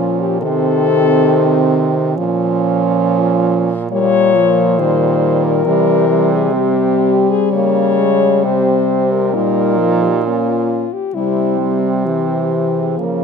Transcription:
0.00 0.45 A#2 medium
0.00 0.41 F3 medium
0.00 0.41 C#4 medium
0.00 0.22 F4 medium
0.20 0.41 G4 medium
0.41 2.18 C3 medium
0.41 2.19 D#3 medium
0.41 2.14 C4 medium
0.41 2.14 A4 loud
2.17 3.89 A#2 medium
2.17 3.75 F3 medium
2.17 3.74 C#4 medium
3.91 5.67 A#2 medium
3.91 4.36 G3 medium
3.91 4.80 A#3 medium
3.91 4.81 C#5 loud
4.35 4.80 F3 medium
4.78 5.66 D#3 medium
4.78 5.65 G3 medium
4.78 5.46 C5 medium
5.44 6.34 A#4 loud
5.65 7.36 C3 medium
5.65 6.52 E3 medium
5.65 6.08 G3 medium
6.10 6.55 G3 medium
6.32 6.55 G#4 medium
6.52 9.30 G3 medium
6.52 7.54 C4 medium
6.52 7.31 G4 medium
7.30 7.52 G#4 loud
7.53 8.46 C#3 medium
7.53 8.01 A#3 medium
7.53 8.46 C#5 loud
8.00 8.45 G#3 medium
8.44 9.35 C3 medium
8.44 9.36 C4 medium
8.44 9.13 C5 medium
9.12 10.04 A#4 medium
9.33 10.88 A#2 medium
9.33 9.80 G3 medium
9.33 10.27 D#4 medium
9.78 10.11 F3 medium
10.03 10.24 G4 medium
10.23 10.87 A#3 medium
10.23 10.89 C#4 medium
10.23 10.95 F4 medium
10.93 11.16 G4 medium
11.14 12.96 C3 medium
11.14 11.58 G3 medium
11.14 12.03 C4 medium
11.14 11.79 E4 medium
11.61 12.08 G3 medium
12.06 13.00 E3 medium
12.06 13.00 C4 medium
12.06 12.80 G4 medium
12.78 13.05 G#4 medium
12.99 13.24 C#3 medium
12.99 13.24 F3 medium
12.99 13.24 A#3 medium
13.03 13.24 A#4 medium

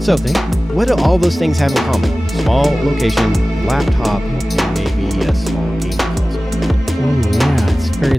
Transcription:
0.00 0.33 A1 loud
0.00 8.15 E3 medium
0.00 0.51 A3 medium
0.00 8.15 A3 medium
0.00 5.27 A4 medium
0.17 closed hi-hat medium
0.27 tambourine medium
0.34 1.04 A1 loud
0.34 snare loud
0.52 kick medium
0.52 closed hi-hat medium
0.70 0.86 A4 loud
0.87 1.39 A3 loud
0.87 closed hi-hat medium
0.98 snare medium
1.05 kick loud
1.23 2.28 E2 loud
1.23 snare medium
1.23 closed hi-hat medium
1.40 1.56 C4 medium
1.58 1.75 G3 loud
1.58 closed hi-hat medium
1.68 tambourine medium
1.75 1.92 A3 medium
1.75 snare loud
1.93 2.63 A3 medium
1.93 snare soft
1.93 closed hi-hat medium
1.93 tambourine soft
2.03 kick medium
2.03 snare medium
2.29 2.45 A1 loud
2.29 closed hi-hat medium
2.39 snare medium
2.46 3.16 A1 loud
2.46 kick loud
2.64 snare medium
2.64 closed hi-hat medium
2.82 2.98 A4 medium
3.00 3.51 A3 loud
3.00 closed hi-hat medium
3.09 tambourine medium
3.17 3.87 A1 loud
3.17 snare loud
3.35 kick medium
3.35 closed hi-hat medium
3.53 3.69 C4 medium
3.70 3.87 G3 loud
3.70 closed hi-hat medium
3.80 snare medium
3.88 4.39 E1 loud
3.88 4.04 A3 medium
3.88 kick loud
4.05 4.74 A3 medium
4.05 snare soft
4.05 closed hi-hat medium
4.40 5.10 A1 loud
4.40 closed hi-hat medium
4.50 tambourine medium
4.58 snare loud
4.76 snare soft
4.76 closed hi-hat medium
4.76 tambourine soft
4.86 kick medium
4.86 snare medium
4.94 5.11 A3 medium
5.11 5.28 A1 loud
5.11 5.28 D4 loud
5.11 closed hi-hat medium
5.21 snare medium
5.29 5.98 A1 loud
5.29 5.45 A3 medium
5.29 8.15 C4 medium
5.29 kick loud
5.46 6.15 A3 medium
5.46 snare medium
5.46 closed hi-hat medium
5.82 closed hi-hat medium
5.92 tambourine medium
5.99 6.69 A1 loud
5.99 snare loud
6.17 kick medium
6.17 closed hi-hat medium
6.34 6.51 A4 loud
6.52 7.04 A3 loud
6.52 closed hi-hat medium
6.62 snare medium
6.70 kick loud
6.88 7.92 E2 loud
6.88 snare medium
6.88 closed hi-hat medium
7.05 7.21 C4 medium
7.23 7.40 G3 loud
7.23 closed hi-hat medium
7.33 tambourine medium
7.40 7.56 A3 medium
7.40 snare loud
7.58 8.15 A3 medium
7.58 snare soft
7.58 closed hi-hat medium
7.58 tambourine soft
7.68 kick medium
7.68 snare medium
7.93 8.10 A1 loud
7.93 closed hi-hat medium
8.03 snare medium
8.11 8.15 A1 loud
8.11 kick loud

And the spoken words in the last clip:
So, Something. what do all those things have in common? Small location, laptop, and maybe a small gaming console. Ooh, yeah, it's a very